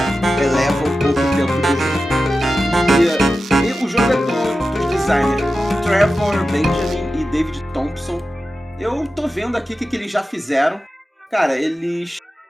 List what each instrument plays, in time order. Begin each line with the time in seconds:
Already playing: grand piano D#3 D#4 F4, trumpet section F5
0.07 fingered electric bass A#1, cowbell, high conga, short guiro
0.22 grand piano F3 F4 G#4, baritone saxophone F3, trumpet section F5, high conga, short guiro
0.37 trumpet section F5, cowbell, high conga, long guiro, claves
0.53 grand piano C#3 C#4 C#5, high conga
0.70 cowbell, high conga, short guiro
0.85 fingered electric bass F2, grand piano F3 F4 G#4, cowbell, high conga, short guiro
1.01 trumpet section D#5 D#6, cowbell, high conga, low conga, long guiro, claves
1.16 fingered electric bass D#2, baritone saxophone C#3, grand piano C#3 C#4 C#5, trumpet section C#5 C#6, high conga
1.31 fingered electric bass F2, cowbell, high conga, short guiro, claves
1.48 grand piano C3 C4 C5, trumpet section C5 C6, cowbell, short guiro
1.63 grand piano C3 C4 C5, baritone saxophone F3, cowbell, high conga, long guiro
1.79 baritone saxophone D#3, trumpet section C5 C6, high conga, claves
1.94 grand piano D#3 D#4 F4, cowbell, high conga, short guiro
2.10 fingered electric bass C2, grand piano C3 C4 C5, baritone saxophone D#3, high conga, short guiro
2.26 trumpet section G4 G5, cowbell, high conga, long guiro
2.41 baritone saxophone C3, grand piano D#3 D#4 F4, trumpet section F5, high conga, claves
2.57 fingered electric bass A#1, cowbell, high conga, short guiro
2.73 grand piano F3 F4 G#4, baritone saxophone F3, trumpet section F5, high conga, short guiro
2.88 fingered electric bass A#1, baritone saxophone C#3, grand piano A#3 C#4 F4, cowbell, high conga, long guiro, claves
3.06 trumpet section D#5 D#6
3.19 fingered electric bass A#1, baritone saxophone C#3, grand piano A#3 C#4 F4, cowbell, high conga, long guiro, claves
3.51 fingered electric bass A#1, baritone saxophone C#3, grand piano A#3 C#4 F4, trumpet section F5, cowbell, high conga, claves
3.83 trumpet section F5
3.97 fingered electric bass A#1, baritone saxophone C#3, grand piano A#3 C#4 F4, cowbell, high conga, long guiro, claves
4.13 grand piano C3 C4 C5, cowbell, high conga, long guiro
4.28 grand piano F3 F4 F5, trombone D#4, high conga, claves
4.44 cowbell, high conga, short guiro
4.59 fingered electric bass C2, grand piano C4 C5 C6, high conga, short guiro
4.76 trombone F4, cowbell, high conga, long guiro
4.92 grand piano F3 F4 F5, trombone G4, high conga, claves
5.07 fingered electric bass A#1, trombone G#4, cowbell, high conga, short guiro
5.23 grand piano C#4 C#5 C#6, high conga, short guiro
5.38 trombone F4, cowbell, high conga, long guiro, claves
5.54 grand piano G#3 G#4 G#5, trombone F4, high conga
5.70 cowbell, high conga, short guiro
5.85 fingered electric bass F2, grand piano F3 F4 F5, cowbell, high conga, short guiro
6.01 cowbell, high conga, low conga, long guiro, claves
6.17 grand piano G#3 G#4 G#5, high conga, low conga
6.32 fingered electric bass F2, grand piano C#3 C#4 C#5, cowbell, high conga, short guiro, claves
6.48 cowbell, high conga, short guiro
6.63 fingered electric bass F1, grand piano F3 C4 D#4 F4 G#4 C5, low bongo, low conga, long guiro, claves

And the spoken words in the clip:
Eleva, eleva, um pouco o tempo de jogo. E, e o jogo é do, dos designers Trevor Benjamin e David Thompson. Eu tô vendo aqui o que, que eles já fizeram. Cara, eles